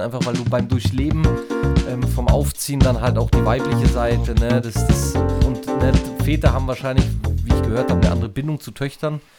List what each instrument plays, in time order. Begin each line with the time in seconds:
0.21 snare
0.34 snare
0.46 high tom
0.59 high tom
0.72 mid tom
0.85 mid tom
0.98 floor tom
1.11 floor tom
1.24 fm bass A#1, grand piano A#3 C#4 F4 A#4, kick, closed hi-hat
1.37 closed hi-hat
1.50 grand piano A#3 C#4 F4 A#4, closed hi-hat
1.63 fm bass C#2, closed hi-hat
1.76 kick, snare
1.89 closed hi-hat
2.02 fm bass A#1, closed hi-hat
2.15 closed hi-hat
2.28 fm bass C#2, kick, closed hi-hat
2.41 closed hi-hat
2.55 closed hi-hat
2.68 closed hi-hat
2.80 fm bass A1, kick, snare
2.93 closed hi-hat
3.06 fm bass A1, closed hi-hat
3.20 closed hi-hat
3.32 fm bass A#1, grand piano A#3 C#4 F4 A#4, kick, closed hi-hat
3.46 closed hi-hat
3.59 grand piano A#3 C#4 F4 A#4, closed hi-hat
3.72 fm bass A#2, closed hi-hat
3.85 fm bass A#1, kick, snare
3.98 closed hi-hat
4.11 fm bass A#1, closed hi-hat
4.24 closed hi-hat
4.37 fm bass A#2, kick, closed hi-hat
4.50 fm bass A#2, closed hi-hat
4.63 closed hi-hat
4.76 fm bass A#1, grand piano A4 F5, closed hi-hat
4.89 fm bass C#2, grand piano F4 C#5, kick, snare
5.02 grand piano C#4 A#4, closed hi-hat
5.14 fm bass F1, grand piano C4 D4 G4 A4, closed hi-hat
5.29 closed hi-hat
5.41 kick, closed hi-hat
5.55 closed hi-hat
5.67 grand piano C4 D4 G4 A4, closed hi-hat
5.81 fm bass F1, closed hi-hat
5.94 kick, snare
6.07 closed hi-hat
6.19 fm bass A1, closed hi-hat
6.33 closed hi-hat
6.46 fm bass F1, kick, closed hi-hat
6.59 closed hi-hat
6.72 closed hi-hat
6.85 closed hi-hat
6.98 fm bass A1, kick, snare
7.11 closed hi-hat
7.24 fm bass E1, closed hi-hat
7.38 closed hi-hat
7.50 fm bass F1, grand piano C4 D4 G4 A4, kick, closed hi-hat
7.63 closed hi-hat
7.75 grand piano C4 D4 G4 A4, closed hi-hat
7.89 fm bass F2, closed hi-hat
8.02 fm bass F2, kick, snare
8.15 closed hi-hat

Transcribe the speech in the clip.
einfach weil du beim Durchleben ähm, vom Aufziehen dann halt auch die weibliche Seite, ne, das, das, und ne, Väter haben wahrscheinlich, wie ich gehört habe, eine andere Bindung zu Töchtern.